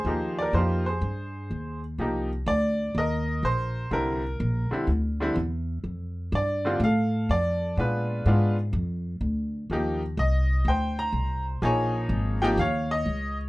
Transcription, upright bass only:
X:1
M:4/4
L:1/8
Q:"Swing" 1/4=125
K:Cm
V:1 name="Upright bass" clef=bass
E,,2 F,,2 G,,2 E,,2 | C,,2 D,,2 E,,2 B,,,2 | C,,2 B,,, z D,,2 =E,,2 | F,,2 G,,2 =A,,2 F,,2 |
B,,2 A,,2 F,,2 D,,2 | E,,2 C,,2 D,,2 C,,2 | B,,,2 A,,,2 E,,2 _D,,2 |]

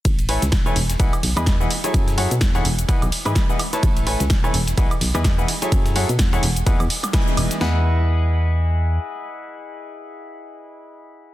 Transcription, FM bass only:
X:1
M:4/4
L:1/16
Q:"Swing 16ths" 1/4=127
K:E
V:1 name="FM bass" clef=bass
A,,,3 C,, E,,,2 E,,,2 B,,, z B,,, E,,3 z2 | F,,3 B,, E,,2 E,,,2 z B,,, z G,, z4 | A,,,3 C,, E,,,2 E,,,2 B,,, z B,,, E,,3 z2 | F,,3 B,, E,,2 E,,,2 E,, E,, z4 E,,, z |
E,,12 z4 | z16 |]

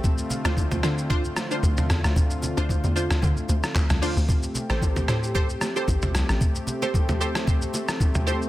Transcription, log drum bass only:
X:1
M:4/4
L:1/16
Q:"Swing 16ths" 1/4=113
K:Am
V:1 name="Log drum bass" clef=bass
z3 D,,3 D,4 z2 D,,2 E,, D,, | D,,3 D,,2 E,,2 D,, D, z D,, z D,, C,, z D,, | z3 A,,,3 A,,4 z2 A,,,2 C,, A,,, | z16 |]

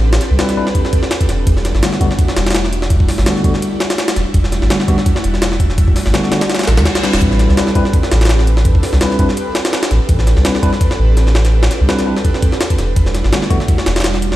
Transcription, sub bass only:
X:1
M:4/4
L:1/16
Q:"Swing 16ths" 1/4=167
K:Am
V:1 name="Sub bass" clef=bass
A,,,2 z C,, z8 z2 E,,,2 | E,,,3 G,,, z6 E,,,6- | E,,,2 z G,,, z8 z2 E,,, z | E,,,3 G,,, z6 E,,,6- |
E,,,2 z G,,, z6 A,,, E,, z3 E,,, | A,,,3 C,, z6 A,,,6- | A,,,2 z C,, z8 z2 A,,, z | A,,,3 C,, z6 A,,,6- |
A,,,2 z C,, z8 z2 E,,,2 | E,,,3 G,,, z6 E,,,6 |]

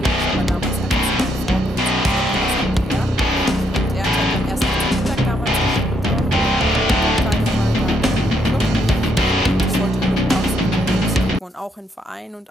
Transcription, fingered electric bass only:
X:1
M:4/4
L:1/8
Q:1/4=105
K:Bm
V:1 name="Fingered electric bass" clef=bass
B,,,, B,,,, B,,,, B,,,, B,,,, B,,,, B,,, =C,,, | B,,,, B,,,, B,,,, B,,,, B,,,, B,,,, A,,, B,,,, | B,,,, B,,,, B,,,, B,,,, B,,,, B,,,, =C,,, D,,, | D,,, D,,, D,,, D,,, F,,, D,,, G,,, D,,, |
B,,,, F,,, B,,, B,,,, B,,,, A,,, A,,, B,,,, |]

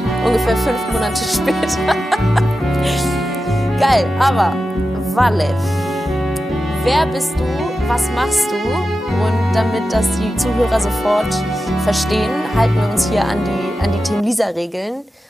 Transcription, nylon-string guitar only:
X:1
M:3/4
L:1/8
Q:1/4=140
K:F#m
V:1 name="Nylon-string guitar"
[B,,F,A,DF]2 [F,A,DF] [A,D] [F,A,DF] [A,DF] | [D,F,A,DF]2 [F,A,DF] [A,DF] [F,A,DF] [A,DF] | [C,^E,B,CG]2 [E,B,CG]2 [E,B,CG]2 | [F,,C,F,A,CF]2 [F,A,CF] [F,A,CF] [F,A,CF] [F,A,CF] |
[F,,C,E,A,CF]2 [E,A,CF] [E,A,CF] [E,A,CF]2 | [D,E,A,EF]2 [E,A,EF]2 [E,A,EF] [A,EF] | [C,G,C^EG]2 [G,CEG] [CE] [G,CEG]2 | [F,,C,F,^A,CF]2 [F,A,CF] [F,A,CF] [F,A,CF] [F,A,CF] |
[B,,F,A,DF]2 [F,A,DF]2 [F,A,DF] [A,DF] | [D,F,A,DF]2 [F,A,DF]2 [F,A,DF] [A,DF] | [C,^E,B,CG]2 [E,B,CG] [B,CG] [E,B,CG] [B,CG] |]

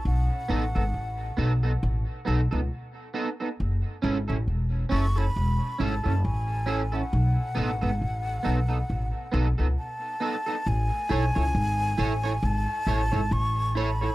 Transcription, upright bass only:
X:1
M:4/4
L:1/16
Q:"Swing 16ths" 1/4=68
K:Bmix
V:1 name="Upright bass" clef=bass
B,,, z A,,, G,,, A,,,2 B,,,2 A,,, z B,,, C,, z4 | F,,, z G,,, A,,, E,,,2 F,,,2 E,,, z G,,, F,,, A,,,4 | B,,, z A,,, G,,, A,,,2 B,,,2 A,,, z B,,, C,, z4 | A,,, z B,,, C,, G,,,2 A,,,2 G,,, z A,,, G,,, A,,,4 |]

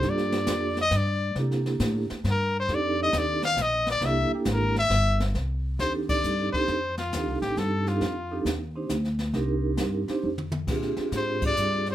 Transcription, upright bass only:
X:1
M:3/4
L:1/8
Q:"Swing" 1/4=135
K:Fmix
V:1 name="Upright bass" clef=bass
G,,2 F,,2 G,,2 | C,2 A,, z G,,2 | F,,2 E,,2 B,,,2 | C,, z _A,,,2 G,,,2 |
C,,2 E,,2 G,, z | F,,2 (3E,, C,, A,,, G,,2 | F,,2 E,,2 D,,2 | C,,2 G,, z F,,2 |
B,, z _A,,2 G,,2 |]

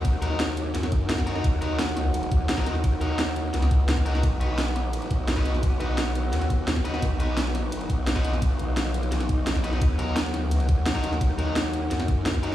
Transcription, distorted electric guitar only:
X:1
M:4/4
L:1/16
Q:1/4=172
K:Ebm
V:1 name="Distorted electric guitar"
z2 [EGB]2 z8 z2 [EGB] [EGB] | z2 [EGB]2 z8 z [EGB]2 z | z2 [EGB]2 z8 z2 [EGB] [EGB] | z2 [^D^F=B]2 z8 z [DFB]2 z |
z2 [^D^F=B]2 z8 z2 [DFB] [DFB] | z2 [^D^F=B]2 z8 z [DFB]2 z | z12 z2 [^D^F=B] [DFB] | z2 [EGB]2 z8 z [EGB]2 z |
z2 [EGB]2 z8 z2 [EGB] B |]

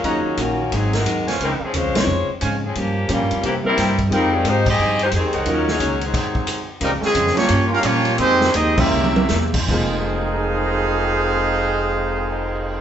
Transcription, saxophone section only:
X:1
M:4/4
L:1/8
Q:"Swing" 1/4=177
K:Fm
V:1 name="Saxophone section"
[_G,DEA]2 [E,B,D_G]2 [G,CEA] [A,EGB]2 z | [G,CEB] [F,CDA] [A,DFc] [A,Fcd]2 z2 [F,CDA] | [F,B,DG]2 [G,B,DF]2 [=E,B,CG] [G,C=EB]2 z | [G,CEB] [E,G,CA] [A,EGc] [CGAe]2 [A,EGc] [E,CGA]2 |
[_G,DEB] [G,DEA]2 [G,CEA]4 z | z8 | z8 | z8 |
z8 |]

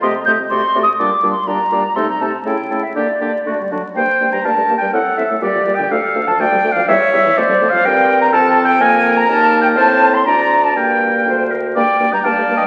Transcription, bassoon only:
X:1
M:2/4
L:1/16
Q:1/4=123
K:Gm
V:1 name="Bassoon" clef=bass
C,2 C,2 C,2 C,2 | B,,2 B,,2 B,,2 B,,2 | C,2 C,2 ^C,2 C,2 | D,2 D,2 D,2 D,2 |
G,, z G,, G,, G,, G,, G,, G,, | A,, z A,, A,, B,, B,, B,, B,, | D,, z D,, D,, D,, D,, D,, D,, | =E,, z E,, E,, F,, F,, F,, F,, |
G,,4 F,,4 | F,,4 E,,4 | A,,4 D,,4 | G,,4 D,,4 |
G,, z G,, G,, G,, G,, G,, G,, |]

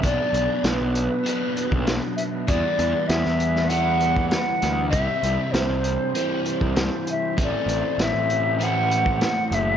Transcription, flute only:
X:1
M:4/4
L:1/8
Q:1/4=98
K:Ador
V:1 name="Flute"
d2 B4 z e | d2 e2 f2 f2 | e2 c4 z e | d2 e2 f2 f e |]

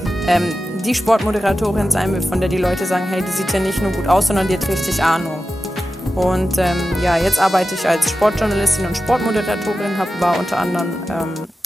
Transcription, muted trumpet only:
X:1
M:4/4
L:1/8
Q:"Swing 16ths" 1/4=105
K:C#dor
V:1 name="Muted trumpet"
d3 z4 z | z F2 G A2 z B | c3 z4 c | B3 G F3 F- |
F2 G A4 z |]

